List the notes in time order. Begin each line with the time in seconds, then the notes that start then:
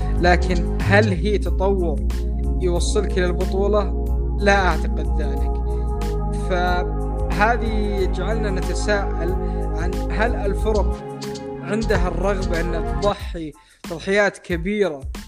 Already playing: G#1 D#3 G#3 C4 F#4 G#4
0.25 C2
0.42 G#1, shaker
0.55 shaker
0.85 G#2
1.02 shaker
1.15 A#1 C#3
1.94 F4
2.55 A#3
5.95 G#1 D#3
6.37 C4
6.73 F#4
10.75 A#1 C#3, shaker
11.22 shaker
11.35 shaker
11.46 A#3
11.82 F1, shaker
11.95 kick, cross-stick, shaker
12.42 shaker
12.55 F4, shaker
12.85 F1
13.03 shaker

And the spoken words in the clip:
لكن هل هي تطور يوصلك إلى البطولة؟ لا أعتقد ذلك. فهذه يجعلنا نتساءل عن هل الفرق عندها الرغبة أن تضحي تضحيات كبيرة